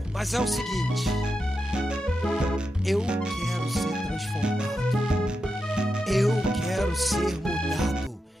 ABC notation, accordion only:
X:1
M:4/4
L:1/8
Q:1/4=178
K:G#m
V:1 name="Accordion"
z3 [ab]2 c' b g | f g f c B [EG]2 z | z3 [^bc']2 c' c' g | f g f c B G2 z |
f d2 d2 f3 | B2 G z g2 f2 |]